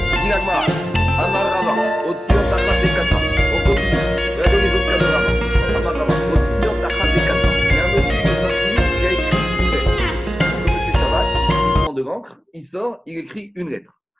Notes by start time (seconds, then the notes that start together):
Already playing: F1 F4 A4 C5 F5
0.13 F4 A5, closed hi-hat, tambourine
0.27 tambourine
0.41 closed hi-hat, tambourine
0.54 D#4
0.66 F4 A4 C5, snare, closed hi-hat, tambourine
0.94 F1 A5, closed hi-hat, tambourine
1.08 C4
1.21 F4 A4 C5
1.35 C4
1.62 A3
1.76 F4 A4 D5
1.83 D#5
2.29 A#1 A#2 F4 A#4 C#5, kick, crash, tambourine
2.57 C#5, ride, tambourine
2.71 A#1 F4
2.83 F4 A#4 C#5, snare, ride, tambourine
3.11 C#2 D#4, kick, ride, tambourine
3.25 tambourine
3.37 F4 A#4 C#5 F5, kick, ride, tambourine
3.65 A#1 C#4, kick, ride, tambourine
3.77 D#5
3.91 F4 A#4 C#5, snare, ride, tambourine
4.18 C#5, ride, tambourine
4.33 ride
4.44 A#1 A#2 F4 A#4 C5 C#5, kick, ride, tambourine
4.53 C#5
4.61 tambourine
4.73 ride, tambourine
4.88 D#4
4.99 C#4 F4 A#4 C#5, snare, ride, tambourine
5.27 A#1, ride, tambourine
5.41 A#3, snare, tambourine
5.54 F4 A#4 B4, kick, ride, tambourine
5.62 C5
5.69 G#3
5.82 ride, tambourine
5.95 C#4, ride
6.08 F4 A#4 C#5, snare, ride, tambourine
6.35 A#1 A#2 F4 A#4 C#5, kick, ride, tambourine
6.63 F4, ride, tambourine
6.90 C#5, ride, tambourine
7.03 A#1 D#4
7.16 F4 A#4 C#5, snare, tambourine
7.43 A#1 C#4, kick, ride, tambourine
7.69 F4 A#4 C5 F5, kick, ride, tambourine
7.97 A#1 C#4, kick, ride, tambourine
8.10 D#5
8.24 F4 A#4 C#5, snare, ride, tambourine
8.51 C#5, ride, tambourine
8.64 ride
8.77 A#1 A#2 F4 G#4 C5, kick, ride, tambourine
8.92 tambourine
9.05 ride, tambourine
9.19 D#4
9.31 C4 F4 G#4 C5, snare, ride, tambourine
9.47 tambourine
9.59 A#1, ride, tambourine
9.73 C4, tambourine
9.85 F4 G#4 C5, kick, ride, tambourine
10.00 A#3
10.13 ride, tambourine
10.27 G#3, tambourine
10.39 F4 G#4 C5 F5, snare, ride, tambourine
10.67 G#5, kick, open hi-hat, ride, tambourine
10.93 A#1 A#2 F4 A#4 C#5 A#5, kick, hi-hat pedal, ride, tambourine
11.22 ride, tambourine
11.34 A#1 F4
11.47 F4 A#4 C#5 C6, snare, ride, tambourine
11.75 C#2 D#4, kick, ride, tambourine